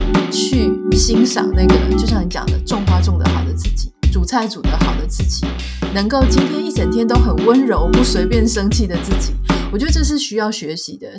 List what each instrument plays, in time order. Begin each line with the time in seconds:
Already playing: 808-style bass E1, vibraphone G3 A3 D4
0.00 vibraphone F#4
0.14 snare, closed hi-hat
0.50 vibraphone G3 A3 D4, kick, closed hi-hat
0.55 vibraphone F#4
0.92 808-style bass E1, kick, closed hi-hat
1.14 snare
1.31 closed hi-hat
1.52 808-style bass B1, vibraphone G3 A3 D4 F#4
1.69 snare, closed hi-hat
1.91 vibraphone G3 A3 D4 E4, closed hi-hat
2.08 808-style bass E1, kick, closed hi-hat
2.31 closed hi-hat
2.47 kick, closed hi-hat
2.71 snare
2.87 808-style bass E2, snare, closed hi-hat
3.25 snare, closed hi-hat
3.65 808-style bass E1, closed hi-hat
4.03 808-style bass B1, kick, closed hi-hat
4.42 closed hi-hat
4.64 808-style bass F#1, snare
4.81 snare, closed hi-hat
5.20 808-style bass B1, kick, closed hi-hat
5.43 snare
5.59 open hi-hat
5.82 snare
5.99 closed hi-hat
6.20 808-style bass B1, vibraphone A3 D#4 F#4, snare
6.37 snare, closed hi-hat
6.74 vibraphone A3 D#4, kick, closed hi-hat
6.79 vibraphone F#4
7.15 808-style bass B1, kick, closed hi-hat
7.38 snare
7.54 closed hi-hat
7.76 808-style bass F#1, vibraphone A3 D#4 F#4
7.93 snare, closed hi-hat
8.16 vibraphone A3 D#4 F#4, closed hi-hat
8.32 808-style bass B1, kick, closed hi-hat
8.55 closed hi-hat
8.71 kick, closed hi-hat
8.94 snare
9.11 808-style bass F#1, snare, closed hi-hat
9.49 snare, closed hi-hat
9.88 808-style bass B1, closed hi-hat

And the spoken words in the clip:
去欣赏那个，就像你讲的，种花种得好的自己，煮菜煮得好的自己，能够今天一整天都很温柔，不随便生气的自己，我觉得这是需要学习的。